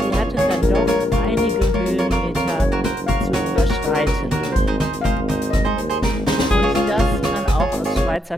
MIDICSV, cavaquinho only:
0, 0, Header, 1, 2, 480
1, 0, Start_track
1, 0, Key_signature, -5, "major"
1, 0, Tempo, 489396
1, 622, Time_signature, 4, 2, 24, 8
1, 8002, End_track
2, 0, Start_track
2, 0, Title_t, "Cavaquinho"
2, 0, Program_c, 0, 24
2, 118, Note_on_c, 0, 65, 68
2, 122, Note_on_c, 0, 68, 42
2, 125, Note_on_c, 0, 73, 69
2, 275, Note_off_c, 0, 65, 0
2, 275, Note_off_c, 0, 68, 0
2, 278, Note_off_c, 0, 73, 0
2, 362, Note_on_c, 0, 73, 66
2, 366, Note_on_c, 0, 68, 59
2, 371, Note_on_c, 0, 65, 53
2, 588, Note_off_c, 0, 65, 0
2, 589, Note_off_c, 0, 68, 0
2, 590, Note_off_c, 0, 73, 0
2, 733, Note_on_c, 0, 73, 77
2, 736, Note_on_c, 0, 70, 64
2, 741, Note_on_c, 0, 65, 61
2, 811, Note_off_c, 0, 65, 0
2, 811, Note_off_c, 0, 70, 0
2, 811, Note_off_c, 0, 73, 0
2, 863, Note_on_c, 0, 73, 89
2, 866, Note_on_c, 0, 70, 62
2, 869, Note_on_c, 0, 65, 64
2, 1008, Note_off_c, 0, 65, 0
2, 1009, Note_off_c, 0, 70, 0
2, 1009, Note_off_c, 0, 73, 0
2, 1097, Note_on_c, 0, 65, 73
2, 1105, Note_on_c, 0, 70, 53
2, 1110, Note_on_c, 0, 73, 81
2, 1247, Note_off_c, 0, 65, 0
2, 1248, Note_off_c, 0, 70, 0
2, 1248, Note_off_c, 0, 73, 0
2, 1343, Note_on_c, 0, 70, 56
2, 1347, Note_on_c, 0, 65, 64
2, 1350, Note_on_c, 0, 73, 56
2, 1560, Note_off_c, 0, 70, 0
2, 1562, Note_off_c, 0, 73, 0
2, 1563, Note_off_c, 0, 65, 0
2, 1706, Note_on_c, 0, 73, 67
2, 1714, Note_on_c, 0, 70, 50
2, 1716, Note_on_c, 0, 65, 52
2, 1850, Note_off_c, 0, 65, 0
2, 1851, Note_off_c, 0, 70, 0
2, 1851, Note_off_c, 0, 73, 0
2, 1949, Note_on_c, 0, 73, 89
2, 1953, Note_on_c, 0, 70, 63
2, 1962, Note_on_c, 0, 65, 66
2, 2020, Note_off_c, 0, 70, 0
2, 2021, Note_off_c, 0, 65, 0
2, 2021, Note_off_c, 0, 73, 0
2, 2074, Note_on_c, 0, 65, 71
2, 2079, Note_on_c, 0, 70, 62
2, 2087, Note_on_c, 0, 73, 76
2, 2216, Note_off_c, 0, 70, 0
2, 2217, Note_off_c, 0, 65, 0
2, 2218, Note_off_c, 0, 73, 0
2, 2309, Note_on_c, 0, 65, 82
2, 2313, Note_on_c, 0, 70, 65
2, 2318, Note_on_c, 0, 73, 72
2, 2523, Note_off_c, 0, 65, 0
2, 2526, Note_off_c, 0, 70, 0
2, 2526, Note_off_c, 0, 73, 0
2, 2665, Note_on_c, 0, 66, 67
2, 2670, Note_on_c, 0, 70, 64
2, 2677, Note_on_c, 0, 73, 67
2, 2737, Note_off_c, 0, 66, 0
2, 2740, Note_off_c, 0, 70, 0
2, 2741, Note_off_c, 0, 73, 0
2, 2785, Note_on_c, 0, 66, 61
2, 2791, Note_on_c, 0, 70, 66
2, 2793, Note_on_c, 0, 72, 69
2, 2932, Note_off_c, 0, 66, 0
2, 2933, Note_off_c, 0, 72, 0
2, 2934, Note_off_c, 0, 70, 0
2, 3019, Note_on_c, 0, 66, 66
2, 3023, Note_on_c, 0, 70, 60
2, 3023, Note_on_c, 0, 73, 79
2, 3167, Note_off_c, 0, 70, 0
2, 3168, Note_off_c, 0, 66, 0
2, 3169, Note_off_c, 0, 73, 0
2, 3270, Note_on_c, 0, 66, 68
2, 3277, Note_on_c, 0, 70, 59
2, 3277, Note_on_c, 0, 73, 75
2, 3485, Note_off_c, 0, 66, 0
2, 3486, Note_off_c, 0, 70, 0
2, 3488, Note_off_c, 0, 73, 0
2, 3624, Note_on_c, 0, 66, 73
2, 3629, Note_on_c, 0, 70, 65
2, 3636, Note_on_c, 0, 73, 61
2, 3769, Note_off_c, 0, 66, 0
2, 3772, Note_off_c, 0, 70, 0
2, 3773, Note_off_c, 0, 73, 0
2, 3870, Note_on_c, 0, 70, 62
2, 3873, Note_on_c, 0, 66, 72
2, 3880, Note_on_c, 0, 73, 66
2, 3940, Note_off_c, 0, 70, 0
2, 3942, Note_off_c, 0, 66, 0
2, 3944, Note_off_c, 0, 73, 0
2, 3988, Note_on_c, 0, 66, 64
2, 3994, Note_on_c, 0, 73, 65
2, 3998, Note_on_c, 0, 70, 50
2, 4133, Note_off_c, 0, 66, 0
2, 4135, Note_off_c, 0, 70, 0
2, 4135, Note_off_c, 0, 73, 0
2, 4228, Note_on_c, 0, 66, 70
2, 4231, Note_on_c, 0, 70, 66
2, 4238, Note_on_c, 0, 73, 65
2, 4443, Note_off_c, 0, 66, 0
2, 4445, Note_off_c, 0, 70, 0
2, 4446, Note_off_c, 0, 73, 0
2, 4584, Note_on_c, 0, 63, 69
2, 4590, Note_on_c, 0, 72, 74
2, 4593, Note_on_c, 0, 68, 63
2, 4657, Note_off_c, 0, 63, 0
2, 4659, Note_off_c, 0, 68, 0
2, 4659, Note_off_c, 0, 72, 0
2, 4708, Note_on_c, 0, 72, 79
2, 4710, Note_on_c, 0, 63, 71
2, 4717, Note_on_c, 0, 68, 63
2, 4852, Note_off_c, 0, 72, 0
2, 4854, Note_off_c, 0, 63, 0
2, 4854, Note_off_c, 0, 68, 0
2, 4944, Note_on_c, 0, 63, 61
2, 4952, Note_on_c, 0, 68, 61
2, 4954, Note_on_c, 0, 72, 80
2, 5091, Note_off_c, 0, 63, 0
2, 5091, Note_off_c, 0, 68, 0
2, 5094, Note_off_c, 0, 72, 0
2, 5184, Note_on_c, 0, 63, 66
2, 5190, Note_on_c, 0, 72, 65
2, 5192, Note_on_c, 0, 68, 47
2, 5401, Note_off_c, 0, 63, 0
2, 5402, Note_off_c, 0, 68, 0
2, 5404, Note_off_c, 0, 72, 0
2, 5538, Note_on_c, 0, 72, 68
2, 5542, Note_on_c, 0, 68, 64
2, 5550, Note_on_c, 0, 63, 57
2, 5686, Note_off_c, 0, 68, 0
2, 5686, Note_off_c, 0, 72, 0
2, 5687, Note_off_c, 0, 63, 0
2, 5782, Note_on_c, 0, 72, 68
2, 5785, Note_on_c, 0, 68, 59
2, 5792, Note_on_c, 0, 63, 61
2, 5855, Note_off_c, 0, 68, 0
2, 5856, Note_off_c, 0, 63, 0
2, 5856, Note_off_c, 0, 72, 0
2, 5911, Note_on_c, 0, 63, 63
2, 5915, Note_on_c, 0, 68, 53
2, 5924, Note_on_c, 0, 70, 57
2, 6053, Note_off_c, 0, 68, 0
2, 6054, Note_off_c, 0, 63, 0
2, 6055, Note_off_c, 0, 70, 0
2, 6145, Note_on_c, 0, 63, 68
2, 6153, Note_on_c, 0, 68, 59
2, 6154, Note_on_c, 0, 72, 85
2, 6361, Note_off_c, 0, 63, 0
2, 6362, Note_off_c, 0, 68, 0
2, 6365, Note_off_c, 0, 72, 0
2, 6499, Note_on_c, 0, 65, 72
2, 6505, Note_on_c, 0, 68, 72
2, 6509, Note_on_c, 0, 73, 76
2, 6573, Note_off_c, 0, 65, 0
2, 6576, Note_off_c, 0, 68, 0
2, 6576, Note_off_c, 0, 73, 0
2, 6620, Note_on_c, 0, 65, 81
2, 6621, Note_on_c, 0, 68, 83
2, 6628, Note_on_c, 0, 73, 75
2, 6766, Note_off_c, 0, 65, 0
2, 6768, Note_off_c, 0, 68, 0
2, 6769, Note_off_c, 0, 73, 0
2, 6859, Note_on_c, 0, 65, 89
2, 6861, Note_on_c, 0, 73, 79
2, 6863, Note_on_c, 0, 68, 75
2, 7005, Note_off_c, 0, 73, 0
2, 7006, Note_off_c, 0, 65, 0
2, 7008, Note_off_c, 0, 68, 0
2, 7098, Note_on_c, 0, 65, 78
2, 7104, Note_on_c, 0, 68, 55
2, 7108, Note_on_c, 0, 73, 92
2, 7316, Note_off_c, 0, 65, 0
2, 7317, Note_off_c, 0, 68, 0
2, 7321, Note_off_c, 0, 73, 0
2, 7454, Note_on_c, 0, 73, 66
2, 7458, Note_on_c, 0, 68, 51
2, 7464, Note_on_c, 0, 65, 54
2, 7602, Note_off_c, 0, 65, 0
2, 7602, Note_off_c, 0, 68, 0
2, 7603, Note_off_c, 0, 73, 0
2, 7701, Note_on_c, 0, 73, 73
2, 7704, Note_on_c, 0, 68, 60
2, 7709, Note_on_c, 0, 65, 65
2, 7773, Note_off_c, 0, 68, 0
2, 7774, Note_off_c, 0, 65, 0
2, 7774, Note_off_c, 0, 73, 0
2, 7809, Note_on_c, 0, 65, 57
2, 7815, Note_on_c, 0, 68, 53
2, 7818, Note_on_c, 0, 73, 62
2, 7960, Note_off_c, 0, 73, 0
2, 7961, Note_off_c, 0, 65, 0
2, 7961, Note_off_c, 0, 68, 0
2, 8002, End_track
0, 0, End_of_file